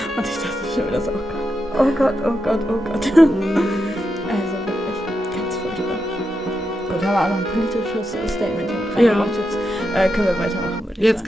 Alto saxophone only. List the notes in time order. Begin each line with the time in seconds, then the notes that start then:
0.08 C#5
0.36 A#4
0.64 G#4
0.92 G#4
3.41 D#4
3.96 F4
4.24 F#4
4.67 G#4
5.07 F#4
7.02 A#4
7.45 G#4
7.85 F#4
8.13 F4
8.68 D#4
8.96 F#4
9.24 G#4
9.79 A#4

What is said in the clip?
Und ich dachte schon wieder so, oh Gott, oh Gott, oh Gott, oh Gott. Oh also wirklich ganz furchtbar. Gut, haben wir auch noch ein politisches Statement hier mit reingebracht. Ja. Jetzt äh, können wir weitermachen, würde ich Jetzt sagen.